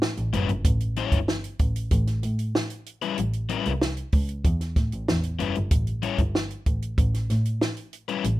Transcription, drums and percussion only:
0.02 snare
0.17 closed hi-hat
0.33 closed hi-hat
0.49 closed hi-hat
0.65 kick, closed hi-hat
0.80 closed hi-hat
0.96 closed hi-hat
1.12 kick, closed hi-hat
1.28 snare
1.44 closed hi-hat
1.59 kick, closed hi-hat
1.76 closed hi-hat
1.91 kick, closed hi-hat
2.07 snare, closed hi-hat
2.23 closed hi-hat
2.39 closed hi-hat
2.55 snare
2.70 closed hi-hat
2.86 closed hi-hat
3.02 closed hi-hat
3.18 closed hi-hat
3.33 closed hi-hat
3.49 closed hi-hat
3.65 closed hi-hat
3.81 snare
3.97 closed hi-hat
4.12 kick, open hi-hat
4.29 closed hi-hat
4.44 kick, closed hi-hat
4.61 snare, closed hi-hat
4.76 kick, snare, closed hi-hat
4.92 closed hi-hat
5.08 snare
5.23 closed hi-hat
5.40 closed hi-hat
5.55 closed hi-hat
5.71 kick, closed hi-hat
5.87 closed hi-hat
6.03 closed hi-hat
6.18 kick, closed hi-hat
6.35 snare
6.50 closed hi-hat
6.66 kick, closed hi-hat
6.82 closed hi-hat
6.98 kick, closed hi-hat
7.14 snare, closed hi-hat
7.30 snare, closed hi-hat
7.45 closed hi-hat
7.61 snare
7.77 closed hi-hat
7.93 closed hi-hat
8.09 closed hi-hat
8.24 closed hi-hat

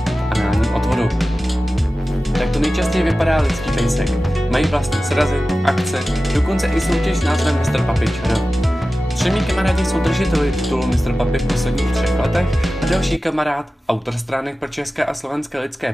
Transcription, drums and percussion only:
0.06 snare, closed hi-hat
0.35 closed hi-hat, tambourine
0.53 kick, closed hi-hat
0.64 closed hi-hat
0.92 closed hi-hat
1.10 closed hi-hat
1.21 snare, closed hi-hat
1.39 closed hi-hat
1.44 closed hi-hat
1.49 tambourine
1.68 closed hi-hat
1.78 kick, closed hi-hat
2.07 closed hi-hat
2.25 closed hi-hat
2.35 snare
2.54 closed hi-hat
2.64 closed hi-hat, tambourine
2.82 closed hi-hat
2.92 closed hi-hat
3.39 kick, closed hi-hat
3.44 closed hi-hat
3.50 snare, closed hi-hat
3.68 snare, closed hi-hat
3.73 closed hi-hat
3.75 closed hi-hat, tambourine
3.96 closed hi-hat
4.07 closed hi-hat
4.35 closed hi-hat
4.53 closed hi-hat
4.64 snare, closed hi-hat
4.92 closed hi-hat, tambourine
5.11 closed hi-hat
5.21 closed hi-hat
5.49 closed hi-hat
5.67 closed hi-hat
5.78 snare
5.87 closed hi-hat
5.96 closed hi-hat
6.01 closed hi-hat
6.06 closed hi-hat, tambourine
6.16 closed hi-hat
6.25 closed hi-hat
6.30 closed hi-hat
6.35 kick, closed hi-hat
6.64 closed hi-hat
6.68 closed hi-hat
6.73 closed hi-hat
6.77 closed hi-hat
6.82 closed hi-hat
6.84 closed hi-hat
6.87 closed hi-hat
6.89 snare, closed hi-hat
6.92 closed hi-hat
7.21 closed hi-hat, tambourine
7.25 tambourine
7.30 tambourine
7.34 tambourine
7.39 closed hi-hat, tambourine
7.41 tambourine
7.44 tambourine
7.47 closed hi-hat, tambourine
7.78 closed hi-hat
7.96 kick, closed hi-hat
8.06 snare, closed hi-hat
8.25 snare, closed hi-hat
8.30 closed hi-hat
8.35 tambourine
8.53 closed hi-hat
8.63 kick, closed hi-hat
8.92 closed hi-hat
9.10 closed hi-hat
9.21 snare, closed hi-hat
9.30 snare
9.40 snare
9.49 closed hi-hat, tambourine
9.67 kick, closed hi-hat
9.78 closed hi-hat
10.07 closed hi-hat
10.25 closed hi-hat
10.35 snare, closed hi-hat
10.53 closed hi-hat
10.59 closed hi-hat
10.64 tambourine
10.82 closed hi-hat
10.92 kick, closed hi-hat
11.39 closed hi-hat
11.50 snare, closed hi-hat
11.78 closed hi-hat, tambourine
11.96 closed hi-hat
12.06 closed hi-hat
12.35 closed hi-hat
12.53 kick, closed hi-hat
12.64 snare, closed hi-hat
12.82 snare, closed hi-hat
12.87 snare, closed hi-hat
12.92 snare, tambourine
12.98 snare
13.02 snare
13.10 closed hi-hat

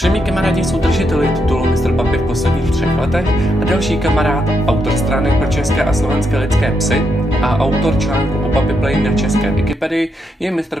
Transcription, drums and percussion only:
0.01 taiko
0.42 taiko low
0.82 taiko
1.43 taiko
2.04 taiko
2.25 taiko low
2.45 taiko low
2.65 taiko
3.26 taiko
3.67 taiko low
4.08 taiko
4.68 taiko
5.29 taiko
5.49 taiko low
5.69 taiko low
5.89 taiko
6.50 taiko
6.91 taiko low
7.31 taiko
7.92 taiko
8.53 taiko
8.73 taiko low
8.93 taiko mid
9.14 taiko high
9.34 taiko high
9.54 taiko low

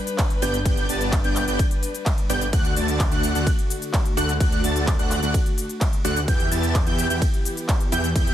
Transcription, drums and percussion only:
0.07 closed hi-hat, shaker
0.18 kick, clap, closed hi-hat, ride, shaker
0.30 closed hi-hat
0.42 open hi-hat, shaker
0.54 closed hi-hat, shaker
0.66 kick, closed hi-hat, ride, shaker
0.77 closed hi-hat
0.89 open hi-hat, shaker
1.01 closed hi-hat, shaker
1.12 kick, clap, closed hi-hat, ride, shaker
1.24 closed hi-hat
1.36 clap, open hi-hat, shaker
1.48 closed hi-hat, shaker
1.59 kick, closed hi-hat, ride, shaker
1.71 closed hi-hat
1.83 open hi-hat, shaker
1.95 closed hi-hat, shaker
2.06 kick, clap, closed hi-hat, ride, shaker
2.18 closed hi-hat
2.30 open hi-hat, shaker
2.41 closed hi-hat, shaker
2.53 kick, closed hi-hat, ride, shaker
2.65 closed hi-hat
2.76 open hi-hat, shaker
2.88 closed hi-hat, shaker
3.00 kick, clap, closed hi-hat, ride, shaker
3.12 closed hi-hat
3.23 open hi-hat, shaker
3.35 closed hi-hat, shaker
3.47 kick, closed hi-hat, ride, shaker
3.59 closed hi-hat
3.70 open hi-hat, shaker
3.82 closed hi-hat, shaker
3.94 kick, clap, closed hi-hat, ride, shaker
4.06 closed hi-hat
4.17 open hi-hat, shaker
4.29 closed hi-hat, shaker
4.40 kick, closed hi-hat, ride, shaker
4.52 closed hi-hat
4.64 open hi-hat, shaker
4.76 closed hi-hat, shaker
4.87 kick, clap, closed hi-hat, ride, shaker
4.99 closed hi-hat
5.11 clap, open hi-hat, shaker
5.23 closed hi-hat, shaker
5.34 kick, closed hi-hat, ride, shaker
5.46 closed hi-hat
5.58 open hi-hat, shaker
5.69 closed hi-hat, shaker
5.81 kick, clap, closed hi-hat, ride, shaker
5.93 closed hi-hat
6.05 open hi-hat, shaker
6.16 closed hi-hat, shaker
6.28 kick, closed hi-hat, ride, shaker
6.40 closed hi-hat
6.52 open hi-hat, shaker
6.63 closed hi-hat, shaker
6.75 kick, clap, closed hi-hat, ride, shaker
6.87 closed hi-hat
6.99 open hi-hat, shaker
7.10 closed hi-hat, shaker
7.22 kick, closed hi-hat, ride, shaker
7.34 closed hi-hat
7.45 open hi-hat, shaker
7.57 closed hi-hat, shaker
7.69 kick, clap, closed hi-hat, ride, shaker
7.80 closed hi-hat
7.92 open hi-hat, shaker
8.04 closed hi-hat, shaker
8.16 kick, closed hi-hat, ride, shaker
8.27 closed hi-hat

